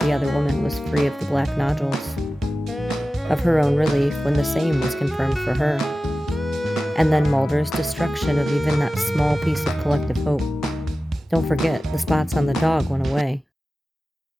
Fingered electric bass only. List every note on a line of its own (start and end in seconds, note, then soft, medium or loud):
0.01 0.18 C#2 medium
0.25 0.42 D2 medium
0.49 0.66 D#2 loud
0.86 1.03 D#2 medium
1.22 1.30 G2 medium
1.34 1.42 G2 medium
1.45 1.63 A#1 medium
1.69 1.87 D#3 loud
2.06 2.15 D#2 medium
2.18 2.27 F#1 medium
2.29 2.38 G1 medium
2.42 2.68 G#1 loud
2.78 3.04 A#1 medium
3.14 3.32 G#1 medium
3.39 3.56 B1 medium
3.63 3.80 G#1 medium
3.86 4.04 B1 medium
4.10 4.28 C2 medium
4.35 4.53 C#2 loud
4.71 4.89 C#2 loud
5.07 5.16 E2 medium
5.19 5.28 E2 medium
5.32 5.49 G#1 medium
5.55 5.90 C#3 medium
6.05 6.22 D#2 medium
6.29 6.55 E2 loud
6.64 6.90 G#2 loud
7.00 7.18 E2 medium
7.25 7.43 G#2 medium
7.49 7.67 E2 medium
7.73 7.91 C#2 loud
7.97 8.15 D2 medium
8.22 8.39 D#2 loud
8.59 8.76 D#2 loud
8.95 9.03 G2 medium
9.06 9.15 G2 medium
9.19 9.36 A#1 medium
9.42 9.77 D#3 loud
9.91 10.08 D2 medium
10.15 10.33 D#2 medium
10.39 10.57 A#1 medium
10.63 10.87 C#2 medium
10.87 11.13 D#2 medium
11.35 11.44 D#2 medium
11.48 11.65 C#2 medium
11.85 11.93 D#2 medium
11.96 12.05 E2 medium
12.08 12.26 F2 loud
12.32 12.50 C2 medium
12.56 12.74 D#2 loud
12.80 13.07 F2 loud